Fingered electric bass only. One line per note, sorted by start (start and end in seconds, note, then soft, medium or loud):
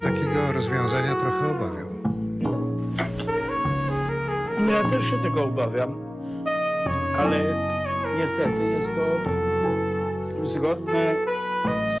0.05 2.01 F#1 medium
2.05 2.40 A1 loud
2.45 3.60 A#1 loud
3.65 4.45 C#2 loud
4.45 4.80 A1 medium
4.84 6.80 A#1 loud
6.86 7.21 F1 loud
7.25 8.40 F#1 loud
8.45 9.20 A1 loud
9.26 9.61 F1 medium
9.65 11.60 F#1 medium
11.64 11.99 A1 loud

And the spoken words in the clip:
takiego rozwiązania trochę obawiał. No ja też się tego obawiam, ale niestety jest to zgodne z